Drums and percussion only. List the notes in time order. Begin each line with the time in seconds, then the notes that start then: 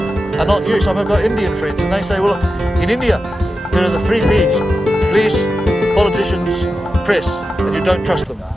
0.09 calabash click
0.16 calabash thump, calabash click
0.41 calabash click
0.49 calabash thump
0.74 calabash click
0.82 calabash thump
0.91 calabash click
1.06 calabash click
1.14 calabash thump
1.38 calabash click
1.46 calabash thump
1.62 calabash click
1.70 calabash click
1.78 calabash thump, calabash click
1.86 calabash click
2.02 calabash click
2.10 calabash thump
2.19 calabash click
2.35 calabash click
2.43 calabash thump, calabash click
2.50 calabash click
2.58 calabash click
2.67 calabash click
2.75 calabash thump
2.83 calabash click
2.91 calabash click
3.00 calabash click
3.09 calabash thump
3.24 calabash click
3.33 calabash click
3.41 calabash thump
3.65 calabash click
3.72 calabash thump
3.97 calabash click
4.04 calabash thump, calabash click
4.29 calabash click
4.37 calabash thump
4.61 calabash click
4.70 calabash thump
4.78 calabash click
4.94 calabash click
5.02 calabash thump
5.26 calabash click
5.34 calabash thump
5.50 calabash click
5.59 calabash click
5.66 calabash thump
5.91 calabash click
5.98 calabash thump, calabash click
6.23 calabash click
6.30 calabash thump
6.54 calabash click
6.61 calabash thump
6.70 calabash click
6.86 calabash click
6.94 calabash thump
7.18 calabash click
7.26 calabash thump
7.43 calabash click
7.50 calabash click
7.58 calabash thump
7.82 calabash click
7.90 calabash thump, calabash click
8.15 calabash click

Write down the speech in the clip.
are not used. I mean, I've got Indian friends, and they say, well, look, in India, there are the three P's police, politicians, press, and you don't trust them.